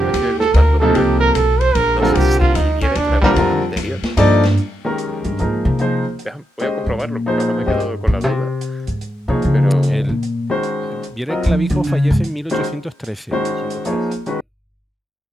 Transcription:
Already playing: upright bass F2, grand piano D3 G3 C4 F4 A#4, trombone G4
0.14 upright bass D#2, hi-hat pedal, ride
0.40 trombone A4, snare
0.54 upright bass D2, trombone A#4, ride
0.80 grand piano C3 F3 A#3 D#4 A4, trombone A4
0.94 upright bass C2, trombone G4, ride
1.20 trombone A#4
1.35 upright bass B1, trombone A4, hi-hat pedal, ride
1.60 trombone C5, ride
1.75 upright bass A#1, trombone A#4, ride
2.00 grand piano D3 G3 C4 F4 A#4, trombone A4
2.15 upright bass C2, trombone G4, ride
2.41 trombone F4, kick
2.55 upright bass D2, trombone D#4, hi-hat pedal, ride
2.81 trombone C#4, kick, ride
2.95 upright bass D#2, trombone D4, ride
3.08 upright bass C2
3.22 upright bass A#1, grand piano D3 G3 C4 F4 A#4, trombone G3, kick
3.36 upright bass F2, grand piano D3 G3 C4 F4 A#4, ride
3.76 upright bass F#2, hi-hat pedal, ride
4.02 muted upright bass stroke, snare, ride
4.17 upright bass G2, grand piano F3 A#3 D#4 A4 D5, hi-hat pedal, ride
4.43 snare, ride
4.57 closed hi-hat
4.85 grand piano D#3 G#3 C#4 G4 A#4
4.98 closed hi-hat
5.24 upright bass G2, closed hi-hat
5.39 upright bass G#2, grand piano F3 A#3 D#4 G#4 A#4, closed hi-hat
5.65 upright bass C3
5.79 grand piano F3 A#3 D#4 G#4 C5, closed hi-hat
6.19 closed hi-hat
6.59 grand piano G#3 C#4 G4 C5 D#5, closed hi-hat
6.86 upright bass G#2
6.99 upright bass A#2, closed hi-hat
7.26 grand piano F3 A#3 D#4 G#4 C5
7.40 closed hi-hat
7.66 upright bass G2, grand piano G#3 C#4 G4 C5 D#5
7.80 closed hi-hat
8.07 upright bass A#2
8.21 upright bass C3, closed hi-hat
8.61 closed hi-hat
8.87 upright bass G#2, closed hi-hat
9.01 closed hi-hat
9.28 upright bass C3, grand piano F3 A#3 D#4 G#4 C#5
9.42 upright bass C#3, closed hi-hat
9.83 closed hi-hat
10.09 upright bass A#2
10.23 closed hi-hat
10.50 grand piano D#3 G#3 C#4 F#4 C5
10.63 closed hi-hat
11.03 closed hi-hat
11.29 grand piano F#3 C4 F4 A#4 D#5
11.43 upright bass F3, closed hi-hat
11.70 upright bass D3, closed hi-hat
11.84 upright bass C#3, closed hi-hat
12.10 upright bass G#2
12.24 closed hi-hat
12.50 grand piano D#3 G#3 C#4 F#4 C5, closed hi-hat
12.64 closed hi-hat
13.04 closed hi-hat
13.31 grand piano D#3 G#3 C#4 F#4 C5
13.45 closed hi-hat
13.70 closed hi-hat
13.85 grand piano F3 A#3 D#4 G#4 C#5, closed hi-hat
14.11 closed hi-hat
14.26 grand piano D#3 G#3 C#4 F#4 B4, closed hi-hat

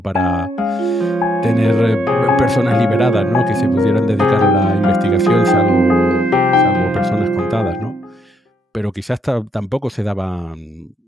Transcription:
0.15 marimba C#4, clarinet C#5, grand piano G#5
0.58 harp G#3, grand piano F5
0.79 marimba F4
1.00 harp F3
1.22 grand piano G#5
1.43 marimba C4
1.64 grand piano A#4
2.07 harp C3, grand piano G#4
2.28 marimba C#4, grand piano G#5
2.70 harp G#3, grand piano F5
2.92 marimba F4
3.13 harp F3
3.35 grand piano G#5
3.56 marimba C4
3.77 grand piano A#4
4.19 harp C3, grand piano G#4
4.41 marimba D#4, clarinet C5, grand piano G5
4.62 harp F3
4.83 harp G3, grand piano F5
5.05 marimba F4
5.26 harp F3, grand piano G#4
5.47 marimba D#4, grand piano G5
5.68 marimba C4
5.90 grand piano G#4
6.11 marimba C5
6.32 harp C3, grand piano G4
6.53 marimba D#4, grand piano G5
6.75 harp F3
6.96 harp G3, grand piano F5
7.18 marimba F4
7.38 harp F3, grand piano G#4
7.60 marimba D#4, grand piano G5
7.81 marimba C4
8.03 grand piano G#4
8.24 marimba C5
8.45 harp C3, grand piano G4

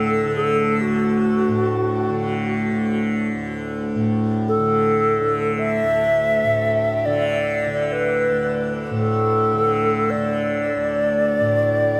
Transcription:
Already playing: tanpura D2 A2 D3, singing bowl A3, alto flute A4
0.25 tanpura D3
0.36 alto flute A4
0.82 alto flute F#4
0.87 tanpura D2
1.48 tanpura A2
2.10 tanpura D3
2.72 tanpura D3
3.35 tanpura D2
3.95 tanpura A2
4.48 alto flute A4
4.59 tanpura D3
5.20 tanpura D3
5.58 alto flute E5
5.83 tanpura D2
6.44 tanpura A2
6.97 alto flute E5
7.06 tanpura D3, alto flute D5
7.67 tanpura D3
7.92 alto flute B4
8.30 tanpura D2
8.91 tanpura A2
8.98 alto flute A4
9.54 tanpura D3
10.10 alto flute D5
10.17 tanpura D3
10.76 tanpura D2
11.40 tanpura A2

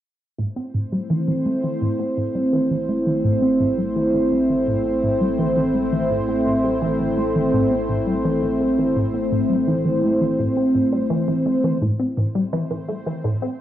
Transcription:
0.38 synth drone A1, synth arpeggio sound A2, analog synth pad A3 C4 E4 C5
0.56 synth arpeggio sound C4
0.74 synth arpeggio sound A2
0.92 synth arpeggio sound G3
1.10 synth arpeggio sound E3
1.28 synth arpeggio sound E3
1.46 synth arpeggio sound A3
1.64 synth arpeggio sound E3
1.81 synth arpeggio sound A2
1.99 synth arpeggio sound C4
2.17 synth arpeggio sound A2
2.35 synth arpeggio sound G3
2.53 synth arpeggio sound E3
2.71 synth arpeggio sound E3
2.89 synth arpeggio sound A3
3.06 synth arpeggio sound E3
3.24 synth arpeggio sound A2
3.42 synth arpeggio sound C4
3.60 synth arpeggio sound A2
3.78 synth arpeggio sound G3
3.96 synth arpeggio sound E3
4.14 synth arpeggio sound E3
4.32 synth arpeggio sound A3
4.50 synth arpeggio sound E3
4.68 synth arpeggio sound A2
4.85 synth arpeggio sound C4
5.03 synth arpeggio sound A2
5.21 synth arpeggio sound G3
5.39 synth arpeggio sound E3
5.57 synth arpeggio sound E3
5.75 synth arpeggio sound A3
5.92 synth arpeggio sound E3
6.10 synth arpeggio sound A2
6.28 synth arpeggio sound C4
6.46 synth arpeggio sound A2
6.64 synth arpeggio sound G3
6.82 synth arpeggio sound E3
7.00 synth arpeggio sound E3
7.18 synth arpeggio sound A3
7.36 synth arpeggio sound E3
7.53 synth arpeggio sound A2
7.71 synth arpeggio sound C4
7.89 synth arpeggio sound A2
8.07 synth arpeggio sound G3
8.25 synth arpeggio sound E3
8.43 synth arpeggio sound E3
8.60 synth arpeggio sound A3
8.78 synth arpeggio sound E3
8.96 synth arpeggio sound A2
9.14 synth arpeggio sound C4
9.32 synth arpeggio sound A2
9.50 synth arpeggio sound G3
9.68 synth arpeggio sound E3
9.85 synth arpeggio sound E3
10.03 synth arpeggio sound A3
10.21 synth arpeggio sound E3
10.39 synth arpeggio sound A2
10.57 synth arpeggio sound C4
10.75 synth arpeggio sound A2
10.93 synth arpeggio sound G3
11.10 synth arpeggio sound E3
11.28 synth arpeggio sound E3
11.46 synth arpeggio sound A3
11.64 synth arpeggio sound E3
11.81 synth arpeggio sound A2, analog synth pad A3 C4 E4 C5
12.00 synth arpeggio sound C4
12.17 synth arpeggio sound A2
12.35 synth arpeggio sound G3
12.53 synth arpeggio sound E3
12.71 synth arpeggio sound E3
12.89 synth arpeggio sound A3
13.07 synth arpeggio sound E3
13.24 synth arpeggio sound A2
13.42 synth arpeggio sound C4

